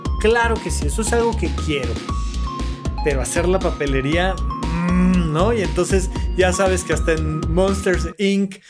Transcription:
<<
  \new Staff \with { instrumentName = "Synth bell" } { \time 4/4 \key bes \minor \tempo 4 = 118 c'''4 bes''4 aes''4 ees'''4 | des'''8. c'''4 aes''8. bes''8 ees'''4 | des'''8. c'''16 bes''8 des'''4. bes''4 | bes''8. des'''8. ees'''4 r8 ees'''4 | }
  \new Staff \with { instrumentName = "String machine" } { \clef bass \time 4/4 \key bes \minor << { f'1 | f'1~ | f'1~ | f'1 | } \\ { <des f aes>1 | <des bes c'>1~ | <des bes c'>1 | <ees ges>1 | } >> }
  \new Staff \with { instrumentName = "Analog synth bass" } { \clef bass \time 4/4 \key bes \minor des,16 des,16 r16 des,16 r16 des,16 des,16 r16 des,16 r16 des,16 des,16 ees,16 r16 ees,16 r16 | bes,,16 r16 bes,,16 r16 bes,,16 r16 bes,,16 r16 bes,,16 r16 bes,,16 r16 bes,,16 r16 aes,,16 r16 | bes,,16 r16 bes,,16 r16 bes,,16 r16 bes,,16 r16 bes,,16 r16 bes,,16 r16 bes,,16 r16 des,16 r16 | ees,16 r16 ees,16 r16 ees,16 r16 ees,16 r16 ees,16 r16 ees,16 r16 ees,16 r16 c,16 r16 | }
  \new DrumStaff \with { instrumentName = "Drums" } \drummode { \time 4/4 <hh bd>8 hh8 <hh sn>8 <hh bd>8 <hh sn>16 sn16 hh16 sn16 <hh sn>8 <hh sn>16 sn16 | <cymc hh bd>8 hh8 <hh sn>8 <cb hh bd>8 hh8 <hh bd toml>8 <hh sn>8 hh8 | <hh bd>8 hh8 <hh sn>8 <cb hh bd>8 hh8 <hh toml>8 <hh sn>8 <hh bd>8 | <hh bd>8 hh8 <hh sn>8 <cb hh bd>8 hh8 <hh bd toml>8 <hh sn>8 hh8 | }
>>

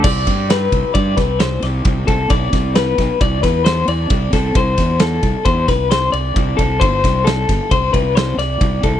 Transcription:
<<
  \new Staff \with { instrumentName = "Clean electric guitar" } { \time 5/4 \key c \lydian \tempo 4 = 133 d''4 b'4 d''8 b'8 c''8 d''4 a'8 | d''4 b'4 d''8 b'8 c''8 d''4 a'8 | c''4 a'4 c''8 b'8 c''8 d''4 a'8 | c''4 a'4 c''8 b'8 c''8 d''4 a'8 | }
  \new Staff \with { instrumentName = "Clean electric guitar" } { \time 5/4 \key c \lydian <g c' g'>1~ <g c' g'>4 | r1 r4 | r1 r4 | r1 r4 | }
  \new Staff \with { instrumentName = "Fingered electric bass" } { \clef bass \time 5/4 \key c \lydian c,8 g,4 c,16 r16 g,8 c,4 c,8 c,8 c,8 | b,,8 c,4 b,,16 r16 c,8 e,4 e,8 c,8 c,8 | c,8 e,4 c,16 r16 e,8 c,4 c,8 c,8 c,8 | g,,8 c,4 g,,16 r16 c,8 c,4 c,8 c,8 c,8 | }
  \new DrumStaff \with { instrumentName = "Drums" } \drummode { \time 5/4 <cymc bd>8 <bd cymr>8 <cymr sn>8 <bd cymr>8 <bd cymr>8 <bd cymr sn>8 <cymr sn>8 <cymr sn>8 <bd cymr sn>8 <bd cymr>8 | <bd cymr>8 <bd cymr sn>8 <cymr sn>8 <bd cymr sn>8 <bd cymr>8 <bd cymr sn>8 <cymr sn>8 cymr8 <bd cymr>8 <bd cymr sn>8 | <bd cymr>8 <bd cymr sn>8 <cymr sn>8 <bd cymr>8 <bd cymr>8 <bd cymr sn>8 <cymr sn>8 cymr8 <bd cymr>8 <bd cymr>8 | <bd cymr>8 <bd cymr sn>8 <cymr sn>8 <bd cymr sn>8 <bd cymr>8 <bd cymr>8 <cymr sn>8 <cymr sn>8 <bd cymr>8 <bd cymr>8 | }
>>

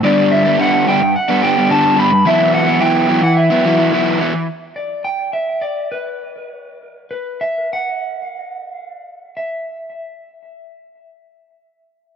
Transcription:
<<
  \new Staff \with { instrumentName = "Clean electric guitar" } { \time 4/4 \key e \minor \tempo 4 = 105 d''8 e''8 fis''8 g''8 fis''8 g''8 a''8 b''8 | e''8 fis''8 g''8. fis''16 e''4. r8 | r8 d''8 g''8 e''8 d''8 b'4 r8 | r8 b'8 e''8 fis''2 r8 |
e''1 | }
  \new Staff \with { instrumentName = "Overdriven electric guitar" } { \time 4/4 \key e \minor <g, d g b d'>8. <g b d'>16 <g, d g b d'>8 <d g b d'>8. <g b d'>16 <d g b d'>16 <g b d'>16 <g, d g b d'>8 <d g b d'>8 | <e fis b e'>8. <fis b e'>16 <e fis b e'>8 <e fis b e'>8. <fis b e'>16 <e fis b e'>16 <fis b e'>16 <e fis b e'>8 <e fis b e'>8 | r1 | r1 |
r1 | }
>>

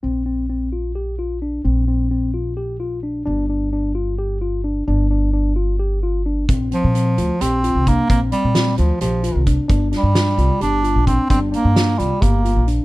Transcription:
<<
  \new Staff \with { instrumentName = "Tine electric piano" } { \time 7/8 \key bes \major \tempo 4 = 131 c'8 c'8 c'8 f'8 g'8 f'8 d'8 | c'8 c'8 c'8 f'8 g'8 f'8 d'8 | d'8 d'8 d'8 f'8 g'8 f'8 d'8 | d'8 d'8 d'8 f'8 g'8 f'8 d'8 |
c'8 c'8 c'8 f'8 g'8 f'8 d'8 | c'8 c'8 c'8 f'8 g'8 f'8 d'8 | d'8 d'8 d'8 f'8 g'8 f'8 d'8 | d'8 d'8 d'8 f'8 g'8 f'8 d'8 | }
  \new Staff \with { instrumentName = "Bass clarinet" } { \time 7/8 \key bes \major r2. r8 | r2. r8 | r2. r8 | r2. r8 |
r8 f4. c'4 bes8 | bes8 g4 f8 f4 r8 | r8 g4. d'4 c'8 | c'8 bes4 g8 bes4 r8 | }
  \new Staff \with { instrumentName = "Upright bass" } { \clef bass \time 7/8 \key bes \major bes,,2.~ bes,,8 | bes,,2.~ bes,,8 | g,,2.~ g,,8 | g,,2.~ g,,8 |
bes,,8 r16 bes,8. d,16 r16 bes,,8. c,8 r16 | bes,,8 r16 bes,8. d,16 r16 bes,,8. c,8 r16 | g,,8 r16 g,8. c,16 r16 g,,8. bes,,8 r16 | g,,8 r16 g,8. c,16 r16 g,,8. bes,,8 r16 | }
  \new DrumStaff \with { instrumentName = "Drums" } \drummode { \time 7/8 r4 r4 r4. | r4 r4 r4. | r4 r4 r4. | r4 r4 r4. |
<hh bd>8 hh8 hh8 hh8 hh8 hh8 <hh bd>8 | <hh bd>8 hh8 <hh sn>8 hh8 hh8 hh8 <hh bd>8 | <hh bd>8 <hh sn>8 <hh sn>8 hh8 hh8 hh8 <hh bd>8 | <hh bd>8 hh8 <hh sn>8 hh8 <hh bd>8 hh8 hh8 | }
>>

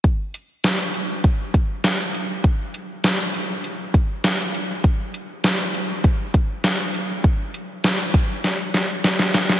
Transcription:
\new DrumStaff \with { instrumentName = "Drums" } \drummode { \time 4/4 \tempo 4 = 100 <hh bd>8 hh8 <hh sn>8 hh8 <hh bd>8 <hh bd>8 <hh sn>8 hh8 | <hh bd>8 hh8 <hh sn>8 hh8 hh8 <hh bd>8 <hh sn>8 hh8 | <hh bd>8 hh8 <hh sn>8 hh8 <hh bd>8 <hh bd>8 <hh sn>8 hh8 | <hh bd>8 hh8 <hh sn>8 <hh bd>8 <hh sn>8 <hh sn>8 <hh sn>16 sn16 <hh sn>16 sn16 | }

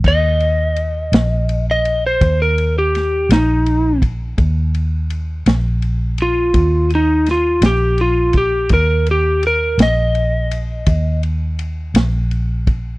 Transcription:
<<
  \new Staff \with { instrumentName = "Lead electric guitar" } { \time 12/8 \key ees \major \tempo 4. = 55 ees''2~ ees''16 ees''8 c''8 bes'8 g'8. ees'4 r8 | r2 r8 f'4 ees'8 f'8 g'8 f'8 g'8 | bes'8 g'8 bes'8 ees''2 r2 r8 | }
  \new Staff \with { instrumentName = "Fingered electric bass" } { \clef bass \time 12/8 \key ees \major ees,4. bes,,4. ees,4. bes,,4. | ees,4. bes,,4. ees,4. bes,,4. | ees,4. bes,,4. ees,4. bes,,4. | }
  \new DrumStaff \with { instrumentName = "Drums" } \drummode { \time 12/8 <cymc bd>8 cymr8 cymr8 <cymr sn>8 cymr8 cymr8 <bd cymr>8 cymr8 <cymr sn>8 <cymr sn>8 cymr8 <bd cymr>8 | <bd cymr>8 cymr8 cymr8 <cymr sn>8 cymr8 cymr8 <bd cymr>8 cymr8 <cymr sn>8 <cymr sn>8 cymr8 <bd cymr>8 | <bd cymr>8 cymr8 cymr8 <cymr sn>8 cymr8 cymr8 <bd cymr>8 cymr8 cymr8 <cymr sn>8 cymr8 <bd cymr>8 | }
>>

